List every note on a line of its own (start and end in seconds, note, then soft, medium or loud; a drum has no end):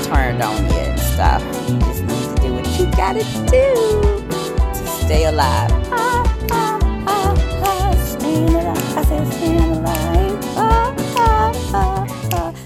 0.00 1.22 D3 loud
0.00 1.22 F#3 medium
0.00 1.22 A3 medium
0.00 1.23 B3 medium
0.00 1.23 C#4 loud
0.00 0.13 A4 loud
0.00 closed hi-hat medium
0.00 downlifter medium
0.00 shaker medium
0.14 0.26 B2 soft
0.14 0.25 B3 medium
0.14 0.42 F#4 loud
0.14 kick loud
0.14 closed hi-hat medium
0.14 shaker soft
0.29 0.40 B2 medium
0.42 0.50 B3 medium
0.42 0.70 E5 loud
0.42 open hi-hat loud
0.42 shaker loud
0.56 1.14 B1 loud
0.56 closed hi-hat medium
0.56 shaker medium
0.70 0.77 B4 medium
0.70 0.96 E5 loud
0.70 kick loud
0.70 snare loud
0.70 closed hi-hat medium
0.70 shaker soft
0.84 closed hi-hat medium
0.97 1.09 B2 loud
0.97 1.54 D5 loud
0.97 open hi-hat loud
0.97 shaker medium
1.12 1.23 E2 medium
1.12 closed hi-hat soft
1.12 shaker medium
1.24 1.38 B1 loud
1.24 2.05 D3 medium
1.24 2.05 F#3 medium
1.24 2.06 A3 medium
1.24 2.06 B3 medium
1.24 1.30 B3 medium
1.24 2.06 C#4 medium
1.24 kick loud
1.24 closed hi-hat medium
1.24 shaker soft
1.39 closed hi-hat medium
1.53 1.61 B3 medium
1.53 1.79 B4 loud
1.53 open hi-hat loud
1.53 shaker medium
1.68 1.79 B2 medium
1.68 closed hi-hat medium
1.68 shaker medium
1.81 1.88 E4 loud
1.81 2.07 A4 loud
1.81 kick loud
1.81 snare loud
1.81 closed hi-hat medium
1.81 shaker soft
1.96 2.07 F#2 medium
1.96 closed hi-hat soft
2.08 2.20 B2 medium
2.08 3.44 D3 medium
2.08 3.44 F#3 medium
2.08 3.45 A3 medium
2.08 3.45 B3 medium
2.08 3.45 D4 loud
2.08 2.21 A4 loud
2.08 open hi-hat loud
2.08 shaker medium
2.23 closed hi-hat medium
2.23 shaker medium
2.36 2.60 E2 medium
2.36 2.48 B3 medium
2.36 2.62 F#4 loud
2.36 kick loud
2.36 closed hi-hat medium
2.36 shaker soft
2.64 2.77 E2 medium
2.64 2.72 B3 medium
2.64 2.91 F#5 loud
2.64 open hi-hat loud
2.64 shaker medium
2.79 2.90 B1 loud
2.79 closed hi-hat medium
2.79 shaker medium
2.92 3.00 B4 medium
2.92 3.18 F#5 loud
2.92 kick loud
2.92 snare loud
2.92 closed hi-hat medium
2.92 shaker medium
3.07 3.18 B2 loud
3.07 closed hi-hat medium
3.20 3.32 A2 soft
3.20 3.31 B2 loud
3.20 3.76 D5 loud
3.20 open hi-hat loud
3.20 shaker medium
3.35 3.46 A2 loud
3.35 closed hi-hat medium
3.35 shaker medium
3.46 3.60 E2 loud
3.46 4.27 E3 medium
3.46 4.28 G3 medium
3.46 4.28 B3 medium
3.46 4.28 D4 medium
3.46 3.52 E4 medium
3.46 4.28 F#4 medium
3.46 kick loud
3.46 closed hi-hat medium
3.46 shaker medium
3.62 closed hi-hat medium
3.75 3.83 E4 medium
3.75 4.04 B4 loud
3.75 open hi-hat loud
3.75 shaker medium
3.90 4.01 E1 medium
3.90 closed hi-hat medium
3.90 shaker medium
4.03 4.10 A4 loud
4.03 4.30 A4 loud
4.03 kick loud
4.03 snare loud
4.03 closed hi-hat medium
4.03 shaker soft
4.17 4.29 B1 medium
4.17 closed hi-hat soft
4.30 5.66 E3 medium
4.30 4.42 E3 loud
4.30 5.66 G3 medium
4.30 5.67 B3 medium
4.30 5.67 D4 medium
4.30 5.67 F#4 loud
4.30 4.57 A4 loud
4.30 open hi-hat loud
4.30 shaker medium
4.45 closed hi-hat medium
4.45 shaker medium
4.58 4.70 E1 soft
4.58 4.70 E4 medium
4.58 4.87 G4 loud
4.58 kick loud
4.58 closed hi-hat medium
4.58 shaker medium
4.73 4.84 E1 medium
4.86 4.94 E4 medium
4.86 5.13 E5 loud
4.86 open hi-hat loud
4.86 shaker medium
5.01 5.58 E2 loud
5.01 closed hi-hat medium
5.01 shaker medium
5.14 5.22 E5 medium
5.14 5.40 E5 loud
5.14 kick loud
5.14 snare loud
5.14 closed hi-hat medium
5.14 shaker soft
5.28 closed hi-hat medium
5.41 5.53 E3 medium
5.41 5.94 D5 loud
5.41 open hi-hat loud
5.41 shaker medium
5.57 5.68 A2 medium
5.57 closed hi-hat medium
5.57 shaker medium
5.68 5.82 E2 loud
5.68 6.49 E3 medium
5.68 6.50 G3 medium
5.68 6.50 B3 medium
5.68 6.50 D4 medium
5.68 5.75 E4 medium
5.68 6.50 F#4 loud
5.68 kick loud
5.68 closed hi-hat medium
5.68 shaker soft
5.84 closed hi-hat medium
5.97 6.05 E4 medium
5.97 6.25 B4 loud
5.97 open hi-hat loud
5.97 shaker medium
6.12 6.24 E1 medium
6.12 closed hi-hat soft
6.12 shaker medium
6.25 6.33 A4 loud
6.25 6.77 A4 loud
6.25 kick loud
6.25 snare loud
6.25 closed hi-hat medium
6.25 shaker soft
6.40 6.51 B1 medium
6.40 closed hi-hat soft
6.52 7.20 E3 medium
6.52 6.64 E3 loud
6.52 7.20 G3 medium
6.52 7.20 B3 medium
6.52 7.21 D4 medium
6.52 7.21 G4 loud
6.52 open hi-hat loud
6.52 shaker medium
6.67 closed hi-hat medium
6.67 shaker medium
6.81 7.05 A2 medium
6.81 6.92 E4 medium
6.81 7.07 G4 loud
6.81 kick loud
6.81 closed hi-hat medium
6.81 shaker soft
7.08 7.21 A2 medium
7.08 7.13 E4 medium
7.08 7.21 E5 loud
7.08 open hi-hat loud
7.08 shaker medium
7.23 7.35 E2 loud
7.23 7.63 E3 medium
7.23 7.63 G3 medium
7.23 7.63 B3 medium
7.23 7.63 D4 medium
7.23 7.63 F#4 medium
7.23 closed hi-hat medium
7.23 shaker medium
7.36 7.48 D4 medium
7.36 7.62 E5 loud
7.36 kick loud
7.36 snare loud
7.36 closed hi-hat medium
7.36 shaker soft
7.51 7.62 E1 loud
7.51 closed hi-hat medium
7.64 7.76 B1 soft
7.64 7.75 F#4 medium
7.64 8.16 D5 loud
7.64 open hi-hat loud
7.64 shaker medium
7.79 7.90 B1 medium
7.79 closed hi-hat soft
7.79 shaker medium
7.91 8.05 B1 loud
7.91 8.72 D3 medium
7.91 8.72 F#3 medium
7.91 8.72 A3 medium
7.91 7.97 B3 medium
7.91 8.73 B3 medium
7.91 8.73 C#4 medium
7.91 kick loud
7.91 closed hi-hat medium
7.91 shaker medium
7.91 shaker soft
8.06 closed hi-hat medium
8.06 high conga medium
8.06 shaker soft
8.20 8.27 B3 medium
8.20 8.48 B4 loud
8.20 open hi-hat loud
8.20 muted conga medium
8.20 high conga medium
8.20 shaker medium
8.35 8.46 B2 medium
8.35 closed hi-hat soft
8.35 shaker medium
8.48 8.55 E4 loud
8.48 8.75 A4 medium
8.48 kick loud
8.48 snare loud
8.48 closed hi-hat medium
8.48 muted conga medium
8.48 shaker medium
8.48 shaker soft
8.61 8.73 F#2 medium
8.61 closed hi-hat medium
8.61 shaker soft
8.74 8.87 B2 loud
8.74 10.11 D3 medium
8.74 10.11 F#3 medium
8.74 10.11 A3 medium
8.74 10.12 B3 medium
8.74 10.12 C#4 loud
8.74 9.02 A4 medium
8.74 open hi-hat loud
8.74 low conga medium
8.74 shaker medium
8.90 closed hi-hat medium
8.90 muted conga soft
8.90 shaker medium
9.03 9.15 B2 soft
9.03 9.14 B3 medium
9.03 9.31 F#4 loud
9.03 kick loud
9.03 closed hi-hat medium
9.03 shaker soft
9.03 shaker medium
9.18 9.29 B2 medium
9.18 muted conga medium
9.18 low conga loud
9.18 shaker soft
9.31 9.38 B3 medium
9.31 9.58 E5 loud
9.31 open hi-hat loud
9.31 shaker medium
9.45 10.03 B1 loud
9.45 closed hi-hat medium
9.45 shaker medium
9.58 9.66 B4 medium
9.58 9.72 E5 loud
9.58 kick loud
9.58 snare loud
9.58 closed hi-hat medium
9.58 muted conga medium
9.58 shaker medium
9.73 closed hi-hat medium
9.73 low conga loud
9.73 shaker soft
9.86 9.97 B2 medium
9.86 10.38 D5 loud
9.86 open hi-hat loud
9.86 muted conga medium
9.86 high conga medium
9.86 shaker medium
10.01 10.13 E2 medium
10.01 closed hi-hat soft
10.01 shaker medium
10.13 10.27 B1 loud
10.13 10.94 D3 medium
10.13 10.94 F#3 medium
10.13 10.95 A3 medium
10.13 10.19 B3 medium
10.13 10.95 B3 medium
10.13 10.95 C#4 medium
10.13 kick loud
10.13 closed hi-hat medium
10.13 shaker medium
10.29 closed hi-hat medium
10.29 muted conga medium
10.29 high conga medium
10.29 shaker soft
10.42 10.50 B3 medium
10.42 10.55 B4 medium
10.42 open hi-hat medium
10.42 high conga medium
10.42 shaker medium
10.57 10.68 B2 medium
10.57 closed hi-hat medium
10.57 muted conga medium
10.57 shaker medium
10.70 10.77 E4 loud
10.70 10.96 C#5 loud
10.70 kick medium
10.70 snare loud
10.70 closed hi-hat medium
10.70 shaker medium
10.70 shaker soft
10.84 10.96 F#2 medium
10.84 closed hi-hat medium
10.84 shaker soft
10.96 11.09 B2 loud
10.96 12.33 D3 medium
10.96 12.33 F#3 medium
10.96 12.33 A3 medium
10.96 12.34 B3 medium
10.96 12.34 D4 loud
10.96 11.24 C#5 loud
10.96 open hi-hat loud
10.96 muted conga medium
10.96 low conga medium
10.96 shaker medium
11.12 closed hi-hat medium
11.12 shaker medium
11.25 11.49 E2 medium
11.25 11.37 B3 medium
11.25 11.53 D5 loud
11.25 kick loud
11.25 closed hi-hat medium
11.25 muted conga medium
11.25 shaker medium
11.39 low conga medium
11.39 shaker soft
11.53 11.66 E2 medium
11.53 11.61 B3 medium
11.53 12.09 B4 loud
11.53 open hi-hat loud
11.53 shaker medium
11.68 11.79 B1 loud
11.68 closed hi-hat medium
11.68 muted conga medium
11.68 shaker medium
11.81 11.89 B4 medium
11.81 kick loud
11.81 snare loud
11.81 closed hi-hat loud
11.81 shaker medium
11.81 shaker soft
11.95 12.07 B2 loud
11.95 closed hi-hat soft
11.95 muted conga medium
11.95 low conga medium
11.95 shaker soft
12.08 12.21 A2 soft
12.08 12.20 B2 loud
12.08 12.42 C#5 loud
12.08 open hi-hat medium
12.08 high conga medium
12.08 shaker loud
12.23 12.34 A2 loud
12.23 closed hi-hat medium
12.23 shaker medium
12.36 12.42 A1 loud
12.36 12.42 E3 medium
12.36 12.42 A3 medium
12.36 12.41 A3 medium
12.36 12.42 B3 medium
12.36 12.42 C#4 medium
12.36 12.42 G4 medium
12.36 kick loud
12.36 closed hi-hat medium
12.36 muted conga medium
12.36 shaker medium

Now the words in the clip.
turned on you and stuff. You just need to do what you gotta do to stay alive. Ah, ah, ah, ah, stand alive. I said, stand alive. Ah, ah, ah, ah,